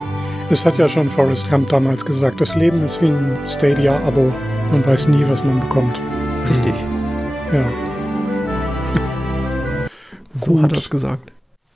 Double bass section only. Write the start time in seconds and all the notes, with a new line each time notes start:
0.04 G1
2.49 G1
3.10 G1
3.70 A1
4.30 A1
4.90 D2
5.50 D2
6.10 D2
6.70 D2
7.28 D2
7.87 D2
8.47 C2
9.05 C2
9.64 D2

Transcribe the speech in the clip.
Es hat ja schon Forrest Gump damals gesagt, das Leben ist wie ein Stadia-Abo. Man weiß nie, was man bekommt. Richtig. Hm. Ja. so hat er es gesagt.